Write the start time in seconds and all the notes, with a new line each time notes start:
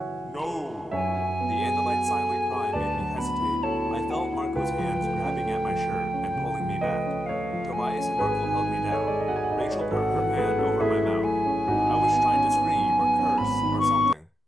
Already playing: C#3 E3 F#4 G#4 C#5 E5 F#5 G#5
0.45 G#4
0.91 F#2 C#5 E5 G#5
1.17 F#3
1.40 B3
1.62 G#4
1.87 F#4
2.08 A4
2.30 F#4
2.52 G#4
2.73 D2 B4 D5 A5
2.96 F#3
3.18 B3 B5
3.41 E4
3.63 F#4 A4 C#5 A5
3.87 E4
4.10 F#4 F#5
4.33 E4
4.54 C#2 F4 B4 G5
4.79 F3
5.01 A3
5.24 C#4
5.45 A3
5.68 F3
5.91 A3
6.14 C#4
6.35 C#3
6.59 F3
6.81 A3 B4 D#5
7.06 C#4
7.26 A3 A4 C#5 F5
7.53 F3
7.73 A3 G#5
7.98 C#4
8.19 G#1 G#4 B4
8.43 D#3
8.65 G#3
8.89 D#4 C#5
8.93 A4
9.07 G#3 D5
9.20 D#5
9.28 F#4 F#5
9.36 G#5
9.43 F#5
9.51 D#4 D#5
9.60 D5
9.71 G#3 C#5
9.81 B4
9.91 G#1 F#4 A4 F#5
10.15 E3
10.37 A3 G#4 B4
10.58 C#4 F#4 A4
10.80 A3 E4 G#4 E5
11.03 F#3
11.24 A3 G#5
11.46 C#4
11.68 G#1 D#4 F#4
11.89 D#3
12.11 B3
12.34 C#4
12.56 B3
12.75 F#3
12.98 B3
13.19 C#4
13.38 G#1 B5
13.62 D#3
13.80 B3 C#6
14.06 C#4